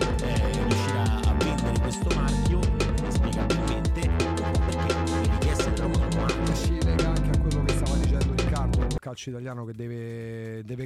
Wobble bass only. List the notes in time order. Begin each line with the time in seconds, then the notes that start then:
0.01 G1
0.19 G1
0.36 G1
0.71 G2
1.41 A#1
2.98 G1
3.15 A1
3.50 A1
4.20 E2
5.59 A1
5.77 A1
5.94 A1
6.29 A1
8.73 G1